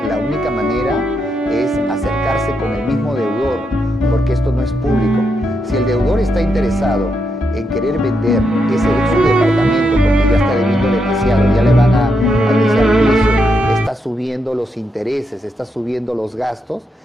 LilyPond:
<<
  \new Staff \with { instrumentName = "Harp" } { \time 7/8 \key a \mixolydian \tempo 4 = 106 d'8 e'8 d'8 g'8 fis'8 e'8 d'8 | fis'8 e'8 e'8 cis'8 e'8 e'8 cis'8 | d'8 e'8 d'8 g'8 fis'8 e'8 d'8 | fis'8 e'8 e'8 d'8 e'8 e'8 d'8 |
cis'8 b8 cis'8 e'8 cis'8 e'8 e'8 | d'8 d'8 e'8 d'8 g'8 e'8 d'8 | cis'8 b8 cis'8 e'8 cis'8 e'8 e'8 | }
  \new Staff \with { instrumentName = "Cello" } { \time 7/8 \key a \mixolydian d'8 fis'4 e'8 d'4. | cis'4 b8 a8 cis'4 r8 | r4. a4 r8 d'8 | g2~ g8 r4 |
r8 a4 cis'8 fis'8 e'4 | d'8. cis'16 b2 r8 | r8 cis'4 e'8 a'8 g'4 | }
  \new Staff \with { instrumentName = "Viola" } { \clef bass \time 7/8 \key a \mixolydian r2. r8 | r2. r8 | r2. r8 | r2. r8 |
e2.~ e8 | g2.~ g8 | a2.~ a8 | }
  \new Staff \with { instrumentName = "Upright bass" } { \clef bass \time 7/8 \key a \mixolydian g,,4~ g,,16 g,,16 g,,8 r8 d,16 r16 g,,8 | a,,4~ a,,16 a,,16 a,,8 r8 e,16 r16 a,,8 | b,,4~ b,,16 b,,16 b,,8 r8 fis,16 r16 a,,8 | g,,4~ g,,16 g,,16 g,,8 r8 d,16 r16 g,,8 |
a,,8. a,8. a,,8. a,,8. d,8 | g,,8. g,8. g,,8. g,,8. b,,8 | a,,8. a,8. a,,8. a,,8. a,,8 | }
>>